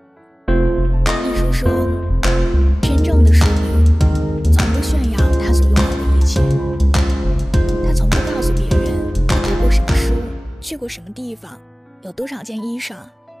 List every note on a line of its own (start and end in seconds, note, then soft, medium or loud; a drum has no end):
0.48 0.68 F1 loud
0.48 0.84 A3 medium
0.48 0.84 C4 medium
0.48 0.84 F4 medium
0.48 0.84 C5 loud
0.77 1.08 F1 medium
1.07 1.43 A3 medium
1.07 1.43 C4 medium
1.07 1.43 F4 medium
1.07 1.43 D#5 loud
1.07 clap loud
1.36 1.57 F1 medium
1.65 1.86 F2 loud
1.65 2.01 A3 medium
1.65 2.02 C4 medium
1.65 2.02 F4 medium
1.65 2.02 C5 loud
2.10 2.20 F1 medium
2.24 2.45 F1 loud
2.24 2.60 A3 medium
2.24 2.60 C4 medium
2.24 2.60 F4 medium
2.24 2.61 C5 medium
2.24 clap loud
2.54 2.74 C#2 medium
2.83 3.03 D#2 loud
2.83 3.19 G#3 medium
2.83 3.19 C4 medium
2.83 3.19 D#4 medium
2.83 3.19 A#4 loud
2.83 kick loud
2.83 closed hi-hat medium
2.98 closed hi-hat medium
3.12 3.43 D#2 loud
3.27 closed hi-hat medium
3.42 3.78 G#3 medium
3.42 3.78 C4 medium
3.42 3.78 D#4 medium
3.42 3.78 A#4 loud
3.42 kick loud
3.42 clap loud
3.42 closed hi-hat medium
3.57 closed hi-hat medium
3.71 3.92 D#2 medium
3.86 closed hi-hat medium
4.01 4.21 D#3 loud
4.01 4.37 G#3 medium
4.01 4.37 C4 medium
4.01 4.37 D#4 medium
4.01 4.37 A#4 loud
4.01 kick loud
4.01 closed hi-hat medium
4.15 closed hi-hat soft
4.45 4.55 D#2 medium
4.45 closed hi-hat medium
4.59 4.80 D#2 loud
4.59 4.96 G#3 medium
4.59 4.96 C4 medium
4.59 4.96 D#4 medium
4.59 4.96 A#4 medium
4.59 kick loud
4.59 clap loud
4.59 closed hi-hat medium
4.74 closed hi-hat medium
4.89 5.10 C2 medium
5.04 closed hi-hat soft
5.18 5.39 C#2 loud
5.18 5.54 G#3 medium
5.18 5.55 C#4 medium
5.18 5.55 F4 medium
5.18 5.55 C5 loud
5.18 kick loud
5.18 closed hi-hat medium
5.33 closed hi-hat medium
5.48 5.79 C#2 medium
5.62 closed hi-hat medium
5.77 6.13 G#3 medium
5.77 6.13 C#4 medium
5.77 6.13 F4 medium
5.77 6.13 C5 loud
5.77 kick loud
5.77 clap loud
5.77 closed hi-hat medium
5.92 closed hi-hat medium
6.07 6.27 C#2 medium
6.21 closed hi-hat medium
6.36 6.56 C#3 loud
6.36 6.72 G#3 medium
6.36 6.72 C#4 medium
6.36 6.72 F4 medium
6.36 6.72 C5 medium
6.36 kick loud
6.36 closed hi-hat medium
6.51 closed hi-hat soft
6.80 6.90 C#2 medium
6.80 closed hi-hat medium
6.95 7.15 C#2 medium
6.95 7.31 G#3 medium
6.95 7.31 C#4 medium
6.95 7.31 F4 medium
6.95 7.31 C5 medium
6.95 kick loud
6.95 clap loud
6.95 closed hi-hat medium
7.10 closed hi-hat medium
7.24 7.45 F#1 medium
7.39 closed hi-hat soft
7.54 7.74 F1 loud
7.54 7.90 G#3 medium
7.54 7.90 D#4 medium
7.54 7.90 F4 medium
7.54 7.90 C5 loud
7.54 kick loud
7.54 closed hi-hat medium
7.69 closed hi-hat medium
7.83 8.14 F1 loud
7.98 closed hi-hat medium
8.12 8.49 G#3 medium
8.12 8.49 D#4 medium
8.12 8.49 F4 medium
8.12 8.49 C5 loud
8.12 kick loud
8.12 clap loud
8.12 closed hi-hat medium
8.27 closed hi-hat medium
8.42 8.62 F1 medium
8.57 closed hi-hat medium
8.71 8.92 F2 loud
8.71 9.07 G#3 medium
8.71 9.07 D#4 medium
8.71 9.07 F4 medium
8.71 9.07 C5 loud
8.71 kick loud
8.71 closed hi-hat medium
8.86 closed hi-hat medium
9.15 9.36 F1 medium
9.15 closed hi-hat medium
9.30 9.66 G#3 medium
9.30 9.66 D#4 medium
9.30 9.66 F4 medium
9.30 9.66 C5 medium
9.30 9.58 G#5 medium
9.30 kick loud
9.30 clap loud
9.30 closed hi-hat medium
9.45 9.55 F1 medium
9.45 clap medium
9.45 closed hi-hat medium
9.60 9.80 G#1 medium
9.60 9.87 F5 medium
9.74 closed hi-hat medium
9.89 10.16 A#1 loud
9.89 10.16 G#3 medium
9.89 10.16 C#4 medium
9.89 10.16 F4 medium
9.89 10.16 A#4 medium
9.89 kick loud
9.89 clap medium